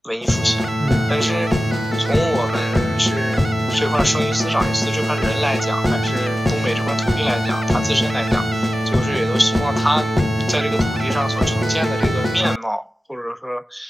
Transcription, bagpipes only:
0.29 12.56 A2 medium
0.29 12.56 A3 medium
0.29 0.64 C#5 medium
0.64 0.88 E5 medium
0.64 0.68 F#5 medium
0.88 1.09 F#5 medium
1.09 1.30 E5 medium
1.30 1.47 D5 medium
1.47 1.51 E5 medium
1.51 1.71 C#5 medium
1.71 1.92 B4 medium
1.92 2.06 A4 medium
2.06 2.13 B4 medium
2.13 2.50 A4 medium
2.50 2.54 E5 medium
2.54 2.73 C#5 medium
2.73 3.17 A4 medium
2.73 2.77 E5 medium
3.17 3.34 C#5 medium
3.34 3.45 E5 medium
3.34 3.37 F#5 medium
3.45 3.52 F#5 medium
3.52 3.74 E5 medium
3.74 3.78 A5 medium
3.78 3.95 F#5 medium
3.95 4.32 E5 loud
3.95 3.99 A5 loud
4.32 4.40 E5 medium
4.32 4.35 F#5 medium
4.40 4.50 D5 medium
4.50 4.61 D5 medium
4.50 4.54 E5 medium
4.61 5.18 C#5 medium
5.18 5.23 E5 medium
5.23 5.60 C#5 medium
5.60 5.64 F#5 medium
5.64 5.86 E5 medium
5.86 6.04 F#5 loud
6.04 6.27 E5 loud
6.04 6.07 A5 loud
6.27 6.46 D5 medium
6.46 6.67 C#5 medium
6.67 6.88 D5 medium
6.88 7.03 E5 medium
7.03 7.08 G5 medium
7.08 7.46 F#5 loud
7.46 7.50 A5 medium
7.50 7.63 G5 medium
7.63 7.69 D5 medium
7.69 8.10 C#5 medium
8.10 8.28 E5 medium
8.28 8.52 F#5 loud
8.28 8.31 A5 loud
8.52 8.73 E5 medium
8.73 8.93 D5 medium
8.93 10.19 A4 medium
10.19 10.57 C#5 medium
10.57 10.81 E5 medium
10.57 10.61 F#5 medium
10.81 10.96 F#5 medium
10.96 11.21 E5 medium
10.96 11.00 A5 medium
11.21 11.39 D5 medium
11.39 11.43 E5 medium
11.43 11.63 C#5 medium
11.63 11.84 B4 medium
11.84 12.01 A4 medium
12.01 12.25 A4 medium
12.01 12.04 B4 medium
12.25 12.41 B4 medium
12.41 12.56 C#5 medium
12.41 12.44 D5 medium

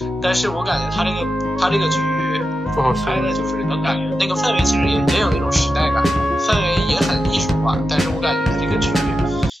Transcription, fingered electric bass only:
0.00 0.68 B1 medium
0.72 2.62 G#1 medium
2.66 4.56 G#1 medium
4.59 4.98 C#2 medium
5.08 5.47 C#2 medium
5.56 6.33 C#2 medium
6.53 6.92 G#1 medium
7.01 7.40 G#1 medium
7.49 8.27 G#1 medium
8.46 8.85 G#1 medium
8.95 9.34 G#1 medium
9.43 9.50 G#1 medium

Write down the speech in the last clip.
但是我感觉他这个他这个剧不好拍的，就是能感觉那个氛围其实也也有那种时代感，氛围也很艺术化。但是我感觉他这个剧，